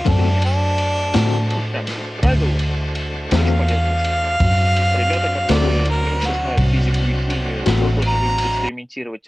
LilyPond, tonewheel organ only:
\new Staff \with { instrumentName = "Tonewheel organ" } { \time 12/8 \key d \dorian \tempo 4. = 55 <a d' fis' c''>1. | <fis c' d' fis'>1. | }